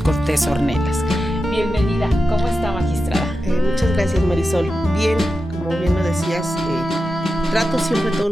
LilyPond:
<<
  \new Staff \with { instrumentName = "Tenor saxophone" } { \time 6/8 \key bes \lydian \tempo 4. = 58 d'8 f'8 a'4 bes'8 g'8 | f'4. d'8 c'4 | g'8. e'16 d'8. r8 c'16 d'8 | e'2~ e'8 g'8 | }
  \new Staff \with { instrumentName = "Steel-string acoustic guitar" } { \clef bass \time 6/8 \key bes \lydian f16 f16 d'16 bes16 f16 bes16 f16 f16 d'16 bes16 f16 bes16 | f16 f16 d'16 bes16 f16 bes16 f16 f16 d'16 bes16 f16 bes16 | g16 g16 e'16 c'16 g16 c'16 g16 g16 e'16 c'16 g16 c'16 | g16 g16 e'16 c'16 g16 c'16 g16 g16 e'16 c'16 g16 c'16 | }
  \new Staff \with { instrumentName = "Felt piano" } { \clef bass \time 6/8 \key bes \lydian d8 bes8 d8 bes8 d8 bes8 | d8 bes8 d8 bes8 d8 bes8 | e8 e8 e8 e8 e8 e8 | e8 e8 e8 e8 e8 e8 | }
  \new Staff \with { instrumentName = "Fingered electric bass" } { \clef bass \time 6/8 \key bes \lydian d,4 d,4. a,,8 | d,4 d,4. f,8 | e,4 e,4. f,8 | r2. | }
  \new DrumStaff \with { instrumentName = "Drums" } \drummode { \time 6/8 <hh bd>8 <hh sn>8 hh8 <hh sn>8 hh8 <hh bd>8 | <hh bd>8 <hh sn>8 hh8 <hh sn>8 hh8 <hh bd>8 | <hh bd>8 hh8 hh8 <hh sn>8 hh8 <hh bd>8 | sn8 sn8 sn8 sn16 sn16 sn16 sn16 sn16 sn16 | }
>>